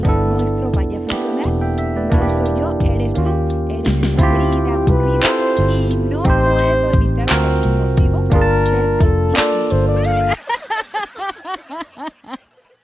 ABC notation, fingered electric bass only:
X:1
M:6/8
L:1/8
Q:3/8=58
K:Gmix
V:1 name="Fingered electric bass" clef=bass
G,,,2 F,,, z E,,,2 | E,,,2 G,,, _E,,2 _D,, | D,,2 C,, z G,,,2 | A,,,2 A,,, D,, C,, ^F,,, |
G,,,2 F,,, z G,,,2 |]